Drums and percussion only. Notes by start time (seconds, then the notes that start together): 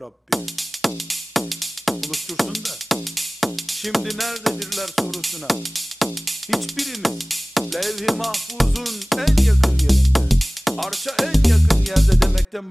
0.33 kick, closed hi-hat
0.48 closed hi-hat
0.58 open hi-hat
0.74 closed hi-hat
0.84 kick, closed hi-hat
1.00 closed hi-hat
1.10 open hi-hat
1.36 kick, closed hi-hat
1.52 closed hi-hat
1.62 open hi-hat
1.78 closed hi-hat
1.88 kick, closed hi-hat
2.03 closed hi-hat
2.14 open hi-hat
2.29 closed hi-hat
2.39 kick, closed hi-hat
2.55 closed hi-hat
2.65 open hi-hat
2.81 closed hi-hat
2.91 kick, closed hi-hat
3.07 closed hi-hat
3.17 open hi-hat
3.43 kick, closed hi-hat
3.59 closed hi-hat
3.69 open hi-hat
3.85 closed hi-hat
3.95 kick, closed hi-hat
4.10 closed hi-hat
4.20 open hi-hat
4.36 closed hi-hat
4.46 kick, closed hi-hat
4.62 closed hi-hat
4.72 open hi-hat
4.88 closed hi-hat
4.98 kick, closed hi-hat
5.14 closed hi-hat
5.24 open hi-hat
5.50 kick, closed hi-hat
5.65 closed hi-hat
5.76 open hi-hat
5.91 closed hi-hat
6.01 kick, closed hi-hat
6.17 closed hi-hat
6.27 open hi-hat
6.43 closed hi-hat
6.53 kick, closed hi-hat
6.69 closed hi-hat
6.79 open hi-hat
6.95 closed hi-hat
7.05 kick, closed hi-hat
7.21 closed hi-hat
7.31 open hi-hat
7.57 kick, closed hi-hat
7.72 closed hi-hat
7.83 open hi-hat
7.98 closed hi-hat
8.08 kick, closed hi-hat
8.24 closed hi-hat
8.34 open hi-hat
8.50 closed hi-hat
8.60 kick, closed hi-hat
8.76 closed hi-hat
8.86 open hi-hat
9.02 closed hi-hat
9.12 kick, closed hi-hat
9.27 closed hi-hat
9.38 open hi-hat
9.64 kick, closed hi-hat
9.79 closed hi-hat
9.89 open hi-hat
10.05 closed hi-hat
10.15 kick, closed hi-hat
10.31 closed hi-hat
10.41 open hi-hat
10.57 closed hi-hat
10.67 kick, closed hi-hat
10.83 closed hi-hat
10.93 open hi-hat
11.09 closed hi-hat
11.19 kick, closed hi-hat
11.34 closed hi-hat
11.45 open hi-hat
11.70 kick, closed hi-hat
11.86 closed hi-hat
11.96 open hi-hat
12.12 closed hi-hat
12.22 kick, closed hi-hat
12.38 closed hi-hat